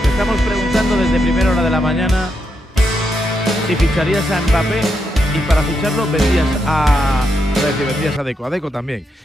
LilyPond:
<<
  \new Staff \with { instrumentName = "Harmonica" } { \time 4/4 \key e \mixolydian \tempo 4 = 88 b'2.~ b'8 r8 | \key a \mixolydian r1 | r1 | }
  \new Staff \with { instrumentName = "Tonewheel organ" } { \time 4/4 \key e \mixolydian r1 | \key a \mixolydian <e' a' cis'' e''>1 | <e' a' e''>1 | }
  \new Staff \with { instrumentName = "Distorted electric guitar" } { \clef bass \time 4/4 \key e \mixolydian <e, b, e>2. r4 | \key a \mixolydian <a, a>4. <d d'>4 <a, a>8 r8 <d d'>8~ | <d d'>4 <c c'>8 a,8 <g, g>4 <d d'>4 | }
  \new Staff \with { instrumentName = "Upright bass" } { \clef bass \time 4/4 \key e \mixolydian e,,8 e,,8 e,,8 e,,8 gis,,4 r4 | \key a \mixolydian a,,4. d,4 a,,8 r8 d,8~ | d,4 c,8 a,,8 g,,4 d,4 | }
  \new DrumStaff \with { instrumentName = "Drums" } \drummode { \time 4/4 <hho bd>8 bd8 <hho sn>4 <hho bd>4 <cymc bd>4 | <cymc bd>8 hho8 <hho sn>8 <hho bd>8 hho16 sn16 <hho bd>8 <hho sn>8 <hho bd>8 | <hho bd>8 hho8 <hho sn>8 hho8 <hho bd>16 sn16 hho8 <hho sn>8 hho8 | }
>>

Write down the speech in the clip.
Te estamos preguntando desde primera hora de la mañana si ficharías a Mbappé y para ficharlo vendías a... Iba a decir, vendías a Deco, a Deco también.